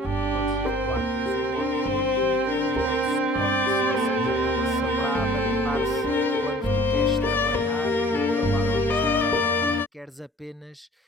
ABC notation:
X:1
M:11/8
L:1/16
Q:1/4=100
K:Gm
V:1 name="Violin"
G4 c2 B4 B2 c4 B2 B3 z | d4 A2 B4 B2 A4 B2 B3 z | c4 d2 B4 A B4 e2 d4 d |]
V:2 name="Felt piano"
z2 D2 B2 B,2 G2 D4 G2 D2 B2 D2- | D2 G2 B,2 G2 B,2 B,4 B,2 G2 D2 A2 | z2 D2 B2 B,2 G2 D4 G2 D2 B2 D2 |]
V:3 name="Viola"
D4 C16- C2- | C16- C6 | B,16- B,6 |]
V:4 name="Upright bass" clef=bass
G,,,6 D,,6 G,,,6 D,,4 | G,,,6 D,,6 G,,,6 D,,4 | G,,,6 F,,6 G,,,6 F,,4 |]